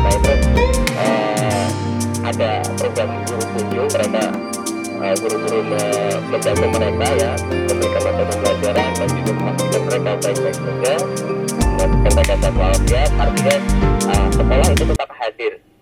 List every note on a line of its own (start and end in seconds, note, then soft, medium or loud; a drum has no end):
0.00 0.75 C2 medium
0.00 1.48 C3 medium
0.00 1.46 D#3 medium
0.00 1.48 G3 medium
0.00 1.01 A#3 medium
0.00 1.48 A#3 medium
0.00 1.02 D4 medium
0.00 1.02 D#4 medium
0.00 1.03 G4 medium
0.00 0.24 A#4 medium
0.10 kick loud
0.10 closed hi-hat soft
0.10 shaker medium
0.24 0.43 C5 medium
0.24 0.57 D5 loud
0.24 kick loud
0.24 closed hi-hat medium
0.24 shaker medium
0.42 closed hi-hat soft
0.42 mid tom medium
0.42 shaker soft
0.56 1.15 C5 loud
0.56 kick medium
0.56 high bongo medium
0.74 0.84 G1 medium
0.74 closed hi-hat soft
0.74 shaker medium
0.87 1.06 A#4 medium
0.87 finger snap loud
0.87 closed hi-hat medium
0.87 mid tom medium
0.87 high tom medium
0.87 shaker medium
1.05 1.47 A#3 medium
1.05 1.47 D4 medium
1.05 1.48 D#4 medium
1.05 1.48 G4 medium
1.05 closed hi-hat soft
1.05 high tom medium
1.05 shaker soft
1.37 closed hi-hat soft
1.37 mid tom medium
1.37 shaker medium
1.48 3.99 G2 medium
1.48 4.00 G2 medium
1.48 4.00 G3 medium
1.48 3.99 A#3 medium
1.48 4.00 A#3 medium
1.48 4.00 D4 medium
1.48 4.00 F4 medium
1.48 1.70 F4 medium
1.48 4.00 F4 medium
1.48 11.62 D5 medium
1.48 11.63 D6 medium
1.48 crash medium
1.48 shaker soft
1.52 4.01 A5 medium
1.69 high bongo medium
1.69 shaker soft
2.01 shaker medium
2.14 shaker soft
2.33 shaker soft
2.45 2.74 A#4 medium
2.64 shaker medium
2.78 shaker soft
2.96 shaker soft
3.08 3.27 F5 medium
3.27 shaker medium
3.41 shaker soft
3.59 shaker soft
3.71 4.01 G4 medium
3.71 high bongo medium
3.90 shaker medium
4.01 6.53 A2 medium
4.01 6.53 E3 medium
4.01 6.51 A3 medium
4.01 6.52 C4 medium
4.01 6.53 C4 medium
4.01 6.53 E4 medium
4.01 6.53 G4 medium
4.01 shaker soft
4.05 6.53 G4 medium
4.21 high bongo medium
4.21 shaker soft
4.34 high bongo medium
4.53 shaker medium
4.66 4.95 E4 medium
4.66 shaker soft
4.84 shaker soft
5.16 shaker medium
5.29 5.49 A4 medium
5.29 shaker soft
5.48 shaker soft
5.79 shaker medium
5.92 6.12 G4 medium
5.92 shaker soft
6.11 shaker soft
6.42 shaker medium
6.53 9.04 F2 medium
6.53 9.06 F2 medium
6.53 9.06 F3 medium
6.53 9.04 A3 medium
6.53 9.05 C4 medium
6.53 9.06 C4 medium
6.53 9.06 D#4 medium
6.53 9.05 D#4 medium
6.53 6.75 F4 medium
6.53 7.07 A4 medium
6.53 shaker soft
6.57 9.06 G4 medium
6.73 high bongo medium
6.73 shaker soft
7.06 7.51 G4 medium
7.06 shaker medium
7.19 shaker soft
7.37 shaker soft
7.50 7.83 F4 medium
7.50 7.79 C5 medium
7.69 shaker medium
7.82 8.44 C5 medium
7.82 shaker soft
8.00 shaker soft
8.13 8.33 F5 medium
8.32 shaker medium
8.45 8.54 C5 medium
8.45 shaker soft
8.64 shaker soft
8.76 9.07 A4 medium
8.76 9.59 A#4 medium
8.76 high bongo medium
8.95 shaker medium
9.06 11.56 C3 medium
9.06 11.58 C3 medium
9.06 11.59 D#3 medium
9.06 11.58 G3 medium
9.06 11.57 A#3 medium
9.06 11.58 A#3 medium
9.06 11.57 D4 medium
9.06 11.58 D#4 medium
9.06 shaker soft
9.10 11.59 G4 medium
9.26 high bongo medium
9.26 shaker soft
9.39 high bongo medium
9.59 9.73 C5 medium
9.59 shaker medium
9.72 10.00 G4 medium
9.72 10.37 A4 medium
9.72 shaker soft
9.90 shaker soft
10.22 shaker medium
10.35 10.95 G4 medium
10.35 10.54 C5 medium
10.35 shaker soft
10.53 shaker soft
10.85 shaker medium
10.98 11.28 C5 medium
10.98 shaker soft
11.17 shaker soft
11.29 11.60 G4 medium
11.48 shaker medium
11.59 12.12 G1 loud
11.59 14.11 G3 medium
11.59 13.78 A#3 medium
11.59 14.11 A#3 medium
11.59 13.78 D4 medium
11.59 14.11 D4 medium
11.59 14.11 F4 medium
11.59 11.80 F4 medium
11.59 13.79 F4 medium
11.59 kick loud
11.59 closed hi-hat medium
11.59 shaker medium
11.63 13.80 A5 medium
11.79 closed hi-hat soft
11.79 shaker soft
11.93 mid tom medium
12.10 12.25 D2 medium
12.10 closed hi-hat soft
12.10 shaker medium
12.24 12.48 G1 loud
12.24 finger snap loud
12.24 closed hi-hat medium
12.24 shaker medium
12.42 closed hi-hat soft
12.42 mid tom medium
12.42 shaker soft
12.55 13.29 G1 medium
12.55 12.85 A#4 medium
12.74 closed hi-hat soft
12.74 shaker medium
12.87 kick loud
12.87 closed hi-hat medium
12.87 mid tom medium
12.87 shaker medium
13.06 closed hi-hat soft
13.06 shaker soft
13.19 13.38 F5 medium
13.37 finger snap soft
13.37 closed hi-hat soft
13.37 mid tom medium
13.37 shaker medium
13.51 finger snap loud
13.51 closed hi-hat medium
13.51 shaker medium
13.68 13.78 G1 medium
13.68 closed hi-hat soft
13.68 shaker soft
13.81 13.95 G1 loud
13.81 14.10 A#3 medium
13.81 14.10 D4 medium
13.81 14.11 F4 medium
13.81 14.12 G4 medium
13.81 14.11 A4 medium
13.81 mid tom medium
14.01 closed hi-hat soft
14.01 shaker medium
14.12 14.65 A1 loud
14.12 14.96 A3 medium
14.12 14.96 C4 medium
14.12 14.96 E4 medium
14.12 14.96 G4 medium
14.12 kick loud
14.12 closed hi-hat medium
14.12 shaker medium
14.16 14.96 G4 medium
14.32 closed hi-hat soft
14.32 mid tom medium
14.32 shaker soft
14.63 14.78 E2 medium
14.63 closed hi-hat soft
14.63 shaker medium
14.76 14.96 A1 medium
14.76 14.96 E4 medium
14.76 finger snap loud
14.76 closed hi-hat medium
14.76 mid tom medium
14.76 shaker medium